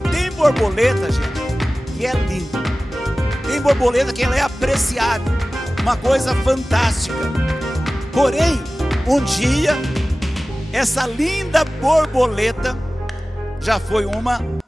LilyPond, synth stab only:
\new Staff \with { instrumentName = "Synth stab" } { \time 4/4 \key f \minor \tempo 4 = 115 <c' ees' g'>8 r16 <c' ees' f'>8 r16 <c' ees' g'>8 r8 <c' ees' g'>8. r8. | <aes c' ees' g' c''>8 r16 <aes c' ees' g' c''>8 r16 <aes c' ees' g' c''>8 r8 <aes c' ees' g' c''>8. r8. | <c' f' aes'>8 r16 <c' f' g'>8 r16 <c' f' aes'>8 r8 <c' f' aes'>8. r16 <bes c' ees' g' c''>8~ | <bes c' ees' g' c''>8 r16 <bes c' ees' g' c''>8 r16 <bes c' ees' g' c''>8 r8 <bes c' ees' g' c''>8. r16 <c' ees' g'>8~ |
<c' ees' g'>8 r16 <c' ees' f'>8 r16 <c' ees' g'>8 r8 <c' ees' g'>8. r8. | <ees aes c' g'>1 | <f aes c' aes'>2.~ <f aes c' aes'>8 <ees bes c' g'>8 | }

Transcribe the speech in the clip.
tem borboleta, gente, que é linda. Tem borboleta que ela é apreciável, uma coisa fantástica. Porém, um dia, essa linda borboleta já foi uma